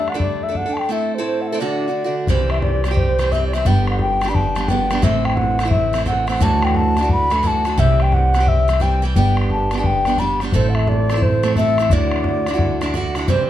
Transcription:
Already playing: G3 A3 D4 A4 E5
0.08 F#5, bodhran
0.14 G3 A3 D4 A4
0.20 D5, bodhran
0.43 E5
0.48 A3 D4 A4
0.55 F#5, bodhran
0.66 A3 D4 A4
0.73 A5, bodhran
0.79 G5
0.89 A3 C4 E4 A4 E5
1.15 A4 C5
1.19 A2 A3 C4 E4
1.26 C5
1.41 F#5
1.48 E5
1.52 A2 A3 C4 E4 A4
1.59 D2 A2 D3 A3 D4 F#4 D5
1.88 D3 A3 D4 F#4
2.04 D3 A3 D4 F#4
2.27 C2 C3 E3 G3 C4 G4 C5, bodhran
2.50 E5, bodhran
2.62 D5, bodhran
2.84 E3 G3 C4 G4, bodhran
2.91 G3 C4 G4
2.96 C5, bodhran
3.19 E3 G3 C4 G4, bodhran
3.32 E3 G3 C4 G4 E5, bodhran
3.47 D5
3.53 E3 G3 C4 G4 E5, bodhran
3.65 G1 G3 B3 D4 G4 G5, bodhran
3.87 F#5, bodhran
3.99 G5, bodhran
4.21 G3 B3 D4 G4, bodhran
4.28 B3 D4 G4 B5
4.35 A5, bodhran
4.55 G3 B3 D4 G4, bodhran
4.63 A5
4.68 G3 B3 D4 G4 G5, bodhran
4.90 G3 B3 D4 G4, bodhran
5.02 A1 A2 E3 A3 C4 E4 E5, bodhran
5.25 G5, bodhran
5.36 F#5, bodhran
5.59 E3 A3 C4 E4, bodhran
5.65 A3 C4 E4
5.71 E5, bodhran
5.93 E3 A3 C4 E4, bodhran
6.06 E3 A3 C4 E4 F#5, bodhran
6.27 E3 A3 C4 E4 F#5, bodhran
6.40 D2 A2 E3 A3 D4 F#4 A5, bodhran
6.62 G5, bodhran
6.74 A5, bodhran
6.97 E3 A3 D4 F#4, bodhran
7.02 E3 A3 D4 F#4
7.09 B5, bodhran
7.30 E3 A3 D4 F#4, bodhran
7.43 E3 A3 D4 F#4, bodhran
7.47 A5
7.65 E3 A3 D4 F#4, bodhran
7.78 C2 C3 E3 G3 C4 G4 E5, bodhran
8.00 G5, bodhran
8.12 F#5, bodhran
8.34 E3 G3 C4 G4, bodhran
8.40 G3 C4 G4
8.47 E5, bodhran
8.68 E3 G3 C4 G4, bodhran
8.80 E3 G3 C4 G4 G5, bodhran
9.02 E3 G3 C4 G4
9.16 G1 G3 B3 D4 G4 G5, bodhran
9.37 bodhran
9.50 A5, bodhran
9.71 G3 B3 D4 G4, bodhran
9.78 B3 D4 G4 A5
9.84 G5, bodhran
10.05 G3 B3 D4 G4, bodhran
10.18 G3 B3 D4 G4 B5, bodhran
10.40 G3 B3 D4 G4, bodhran
10.52 A1 A2 A3 C4 E4 A4 C5, bodhran
10.69 F#5
10.75 E5, bodhran
10.87 D5, bodhran
11.09 A3 C4 E4 A4, bodhran
11.15 C4 E4 A4
11.22 C5, bodhran
11.43 A3 C4 E4 A4, bodhran
11.56 A3 C4 E4 A4 E5, bodhran
11.78 A3 C4 E4 A4, bodhran
11.90 D2 A2 D3 D4 E4 F#4 D5, bodhran
12.12 bodhran
12.24 bodhran
12.46 D3 D4 E4 F#4, bodhran
12.54 D3 D4 E4 F#4
12.59 bodhran
12.81 D3 D4 E4 F#4, bodhran
12.94 D3 D4 E4 F#4, bodhran
13.15 D3 D4 E4 F#4, bodhran
13.28 C3 E3 G3 C4 G4 C5, bodhran

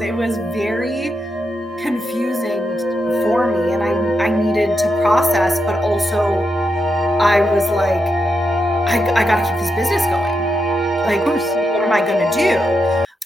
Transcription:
Already playing: F2 A#3 F4 C#5 D#5
2.02 F2 A#4 C5 A#5
3.44 G5
4.38 D#5
5.66 G#5
6.75 D#5
7.93 E5
8.07 F5
11.46 F2 A#3 D#5
12.64 C#5

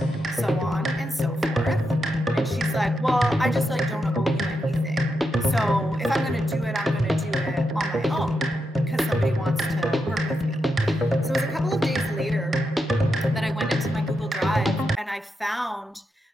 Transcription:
0.01 C3, high tom, crash
0.14 C2
0.25 C2, high tom, percussion blips
0.38 C2 A#2
0.48 C3, snare, high tom
0.62 C2 G2
0.72 high tom
0.85 C2 C3, percussion blips
0.96 high tom
1.19 G1 C3, high tom
1.43 snare, high tom, percussion blips
1.56 A#2, cross-stick, mid tom
1.67 C2 C3, mid tom, high tom
1.80 D#2
1.90 C3, high tom
2.03 C2, percussion blips
2.14 C2, high tom
2.27 C2 A#2, cross-stick
2.37 C3, snare, high tom
2.51 C2 G2
2.61 high tom, percussion blips
2.74 C2 C3
2.85 high tom
3.08 G1 C3, snare, high tom
3.21 mid tom, percussion blips
3.32 snare, high tom
3.45 A#2
3.55 C2 C3, high tom
3.69 D#2
3.79 C3, high tom, percussion blips
3.92 C2
4.03 C2, high tom
4.16 C2 A#2
4.26 C3, snare, high tom
4.40 C2 G2, percussion blips
4.50 high tom
4.63 C2 C3
4.74 high tom
4.97 G1 C3, high tom, percussion blips
5.21 snare, high tom
5.34 A#2, cross-stick, mid tom
5.44 C2 C3, mid tom, high tom
5.58 D#2, percussion blips
5.68 C3, high tom
5.81 C2
5.92 C2, high tom
6.05 C2 A#2, cross-stick
6.15 C3, snare, high tom, percussion blips
6.28 C2 G2
6.39 high tom
6.52 C2 C3
6.63 high tom
6.76 percussion blips
6.86 G1 C3, cross-stick, snare, high tom
6.99 mid tom
7.10 D#3, snare, high tom
7.33 C2 C3, high tom, percussion blips
7.47 D#2 C3
7.57 C3, high tom
7.70 C2
7.81 C2, high tom, percussion blips
7.94 C2 A#2
8.04 C3, snare, high tom
8.18 C2 G2
8.28 high tom
8.41 C2 C3, percussion blips
8.52 high tom
8.75 G1 C3, high tom
8.99 snare, high tom, percussion blips
9.12 A#2, cross-stick, mid tom
9.22 C2 C3, mid tom, high tom
9.36 D#2
9.46 C3, high tom
9.59 C2, percussion blips
9.70 C2, high tom
9.83 C2 A#2, cross-stick
9.93 C3, snare, high tom
10.06 C2 G2
10.17 high tom, percussion blips
10.30 C2 C3
10.40 high tom
10.64 G1 C3, snare, high tom
10.77 mid tom, percussion blips
10.88 snare, high tom
11.01 A#2
11.11 C2 C3, high tom
11.25 D#2
11.35 C3, high tom, percussion blips
11.48 C2
11.59 C2, high tom
11.72 C2 A#2
11.82 C3, snare, high tom
11.95 C2 G2, percussion blips
12.06 high tom
12.19 C2 C3
12.29 high tom
12.53 G1 C3, high tom, percussion blips
12.77 snare, high tom
12.90 A#2, cross-stick, mid tom
13.00 C2 C3, mid tom, high tom
13.13 D#2, percussion blips
13.24 C3, high tom
13.37 C2
13.48 C2, high tom
13.61 C2 A#2, cross-stick
13.71 C3, snare, high tom, percussion blips
13.84 C2 G2
13.95 high tom
14.08 C2 C3
14.18 high tom
14.32 percussion blips
14.42 G1 G2, cross-stick, snare, high tom
14.55 C3, mid tom
14.66 G3, snare, high tom
14.79 A#1 C4
14.89 C3, mid tom, high tom, percussion blips

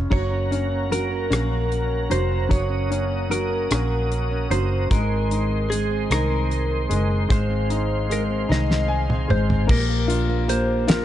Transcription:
Already playing: G#3 C#4 F4
0.10 F#1 F#3 A#3 C#4 A#4 C#5 F#5 A#5, kick, splash
0.31 C#4
0.51 A#3 C#4, closed hi-hat
0.71 C#4
0.90 F#3 A#3 A#4, closed hi-hat
1.11 C#4
1.30 A#1 A#3 C#4, cross-stick, closed hi-hat
1.51 C#4
1.71 A#3, closed hi-hat
1.90 C#4
2.10 F1 F#3 A#3 C5, closed hi-hat
2.31 C#4
2.49 F#1 F#3 A#3 C#5 D#6, kick, closed hi-hat
2.70 C#4
2.90 A#3 C#4, closed hi-hat
3.10 C#4
3.29 F#3 A#3 A#4, closed hi-hat
3.50 C#4
3.71 A#1 A#3 C#4, cross-stick, closed hi-hat
3.90 C#4
4.11 A#3, closed hi-hat
4.31 C#4
4.50 F#1 F#3 A#3 C5, closed hi-hat
4.71 C#4
4.90 G#1 D#3 G#3 G#4 A#4 C5 D#5 C6, kick, closed hi-hat
5.11 C4
5.30 G#3 D#4, closed hi-hat
5.50 C4
5.70 G#3 G#4, closed hi-hat
5.91 C4
6.10 C2 D#3 D#4 A#4, cross-stick, closed hi-hat
6.30 C4
6.50 G#3, closed hi-hat
6.70 C4
6.89 F#1 G#3, closed hi-hat
7.10 C4
7.29 G#1 D#3 G#3 C5 F5, kick, closed hi-hat
7.50 C4
7.69 G#3 D#4, closed hi-hat
7.90 C4
8.10 G#3 A#4, closed hi-hat
8.30 C4
8.48 C2 D#3 D#4 D#5, snare
8.70 C4, snare
8.88 G#3 G#5
9.09 C4, mid tom
9.28 G#1 G#3 C5, mid tom
9.49 C4, floor tom
9.67 A#1 F3 A#3 G4 A#4, kick, crash
9.89 A#3
10.08 D4 F4, closed hi-hat
10.30 A#3
10.48 A#3 G4 C5, closed hi-hat
10.68 D4
10.88 F3 F4 G4 A#4, snare, closed hi-hat

